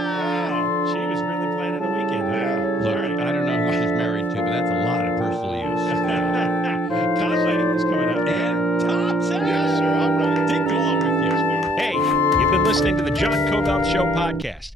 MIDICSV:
0, 0, Header, 1, 6, 480
1, 0, Start_track
1, 0, Key_signature, -1, "minor"
1, 0, Tempo, 875912
1, 986, Time_signature, 6, 3, 24, 8
1, 987, Tempo, 853485
1, 2907, Tempo, 836820
1, 6267, Tempo, 853485
1, 8150, End_track
2, 0, Start_track
2, 0, Title_t, "Flute"
2, 0, Program_c, 0, 73
2, 26, Note_on_c, 0, 82, 51
2, 265, Note_off_c, 0, 82, 0
2, 276, Note_on_c, 0, 84, 52
2, 513, Note_on_c, 0, 82, 54
2, 521, Note_off_c, 0, 84, 0
2, 977, Note_off_c, 0, 82, 0
2, 980, Note_on_c, 0, 81, 55
2, 1218, Note_on_c, 0, 79, 51
2, 1227, Note_off_c, 0, 81, 0
2, 1341, Note_on_c, 0, 77, 49
2, 1349, Note_off_c, 0, 79, 0
2, 1457, Note_on_c, 0, 73, 47
2, 1466, Note_off_c, 0, 77, 0
2, 1696, Note_on_c, 0, 74, 51
2, 1705, Note_off_c, 0, 73, 0
2, 1939, Note_on_c, 0, 76, 55
2, 1947, Note_off_c, 0, 74, 0
2, 2268, Note_off_c, 0, 76, 0
2, 2422, Note_on_c, 0, 77, 62
2, 2900, Note_on_c, 0, 79, 55
2, 2908, Note_off_c, 0, 77, 0
2, 3139, Note_on_c, 0, 81, 61
2, 3148, Note_off_c, 0, 79, 0
2, 3381, Note_on_c, 0, 79, 68
2, 3389, Note_off_c, 0, 81, 0
2, 3866, Note_off_c, 0, 79, 0
2, 3869, Note_on_c, 0, 77, 64
2, 4099, Note_off_c, 0, 77, 0
2, 4102, Note_on_c, 0, 75, 61
2, 4227, Note_on_c, 0, 74, 57
2, 4235, Note_off_c, 0, 75, 0
2, 4352, Note_on_c, 0, 72, 58
2, 4360, Note_off_c, 0, 74, 0
2, 4468, Note_on_c, 0, 75, 60
2, 4477, Note_off_c, 0, 72, 0
2, 4587, Note_off_c, 0, 75, 0
2, 4592, Note_on_c, 0, 74, 55
2, 4825, Note_off_c, 0, 74, 0
2, 5311, Note_on_c, 0, 79, 69
2, 5785, Note_on_c, 0, 81, 66
2, 5793, Note_off_c, 0, 79, 0
2, 6032, Note_on_c, 0, 82, 64
2, 6041, Note_off_c, 0, 81, 0
2, 6265, Note_on_c, 0, 81, 69
2, 6274, Note_off_c, 0, 82, 0
2, 6745, Note_off_c, 0, 81, 0
2, 6748, Note_on_c, 0, 84, 76
2, 7219, Note_on_c, 0, 74, 55
2, 7228, Note_off_c, 0, 84, 0
2, 7452, Note_on_c, 0, 76, 59
2, 7460, Note_off_c, 0, 74, 0
2, 7688, Note_on_c, 0, 77, 63
2, 7697, Note_off_c, 0, 76, 0
2, 8045, Note_off_c, 0, 77, 0
2, 8150, End_track
3, 0, Start_track
3, 0, Title_t, "Oboe"
3, 0, Program_c, 1, 68
3, 0, Note_on_c, 1, 69, 37
3, 966, Note_off_c, 1, 69, 0
3, 987, Note_on_c, 1, 69, 39
3, 1692, Note_off_c, 1, 69, 0
3, 1710, Note_on_c, 1, 69, 43
3, 2414, Note_off_c, 1, 69, 0
3, 2427, Note_on_c, 1, 69, 41
3, 2980, Note_off_c, 1, 69, 0
3, 3147, Note_on_c, 1, 69, 48
3, 3847, Note_off_c, 1, 69, 0
3, 3873, Note_on_c, 1, 72, 48
3, 4589, Note_on_c, 1, 70, 50
3, 4598, Note_off_c, 1, 72, 0
3, 5300, Note_off_c, 1, 70, 0
3, 5304, Note_on_c, 1, 70, 52
3, 6027, Note_on_c, 1, 69, 49
3, 6035, Note_off_c, 1, 70, 0
3, 6593, Note_off_c, 1, 69, 0
3, 6742, Note_on_c, 1, 69, 49
3, 7464, Note_on_c, 1, 70, 46
3, 7473, Note_off_c, 1, 69, 0
3, 8150, Note_off_c, 1, 70, 0
3, 8150, End_track
4, 0, Start_track
4, 0, Title_t, "Clarinet"
4, 0, Program_c, 2, 71
4, 0, Note_on_c, 2, 62, 35
4, 963, Note_off_c, 2, 62, 0
4, 988, Note_on_c, 2, 64, 36
4, 1707, Note_on_c, 2, 62, 42
4, 1715, Note_off_c, 2, 64, 0
4, 2424, Note_off_c, 2, 62, 0
4, 2427, Note_on_c, 2, 62, 40
4, 2980, Note_off_c, 2, 62, 0
4, 3146, Note_on_c, 2, 62, 47
4, 3873, Note_on_c, 2, 63, 44
4, 3882, Note_off_c, 2, 62, 0
4, 4586, Note_off_c, 2, 63, 0
4, 4589, Note_on_c, 2, 62, 49
4, 5292, Note_off_c, 2, 62, 0
4, 5307, Note_on_c, 2, 62, 48
4, 6028, Note_on_c, 2, 61, 46
4, 6037, Note_off_c, 2, 62, 0
4, 6594, Note_off_c, 2, 61, 0
4, 6751, Note_on_c, 2, 62, 44
4, 7438, Note_off_c, 2, 62, 0
4, 7460, Note_on_c, 2, 62, 44
4, 8150, Note_off_c, 2, 62, 0
4, 8150, End_track
5, 0, Start_track
5, 0, Title_t, "French horn"
5, 0, Program_c, 3, 60
5, 0, Note_on_c, 3, 53, 38
5, 962, Note_off_c, 3, 53, 0
5, 985, Note_on_c, 3, 55, 38
5, 1707, Note_on_c, 3, 53, 40
5, 1716, Note_off_c, 3, 55, 0
5, 2424, Note_off_c, 3, 53, 0
5, 2427, Note_on_c, 3, 53, 45
5, 2980, Note_off_c, 3, 53, 0
5, 3149, Note_on_c, 3, 53, 47
5, 3848, Note_off_c, 3, 53, 0
5, 3868, Note_on_c, 3, 53, 51
5, 4571, Note_off_c, 3, 53, 0
5, 4590, Note_on_c, 3, 53, 51
5, 5309, Note_on_c, 3, 52, 48
5, 5317, Note_off_c, 3, 53, 0
5, 6025, Note_off_c, 3, 52, 0
5, 6028, Note_on_c, 3, 52, 46
5, 6583, Note_off_c, 3, 52, 0
5, 6747, Note_on_c, 3, 50, 48
5, 7436, Note_off_c, 3, 50, 0
5, 7460, Note_on_c, 3, 50, 41
5, 7823, Note_on_c, 3, 52, 41
5, 7831, Note_off_c, 3, 50, 0
5, 8150, Note_off_c, 3, 52, 0
5, 8150, End_track
6, 0, Start_track
6, 0, Title_t, "Bassoon"
6, 0, Program_c, 4, 70
6, 0, Note_on_c, 4, 50, 38
6, 964, Note_off_c, 4, 50, 0
6, 987, Note_on_c, 4, 49, 39
6, 1703, Note_on_c, 4, 50, 40
6, 1711, Note_off_c, 4, 49, 0
6, 2423, Note_off_c, 4, 50, 0
6, 2427, Note_on_c, 4, 46, 45
6, 3691, Note_off_c, 4, 46, 0
6, 3873, Note_on_c, 4, 45, 51
6, 4566, Note_off_c, 4, 45, 0
6, 4588, Note_on_c, 4, 46, 51
6, 5291, Note_off_c, 4, 46, 0
6, 5309, Note_on_c, 4, 43, 49
6, 6012, Note_off_c, 4, 43, 0
6, 6026, Note_on_c, 4, 43, 46
6, 6733, Note_off_c, 4, 43, 0
6, 6748, Note_on_c, 4, 41, 47
6, 7296, Note_off_c, 4, 41, 0
6, 7459, Note_on_c, 4, 43, 45
6, 8150, Note_off_c, 4, 43, 0
6, 8150, End_track
0, 0, End_of_file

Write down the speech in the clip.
Wow. She was really planning a weekend, huh? Yeah. Look, All right. I don't know who she's married to, but that's a lot of personal use. Yeah. Conway is coming up. And Thompson. yes, sir. I'm ready. Dig along with you. Let's do it. Hey, you've been listening to the John Kobylt Show podcast.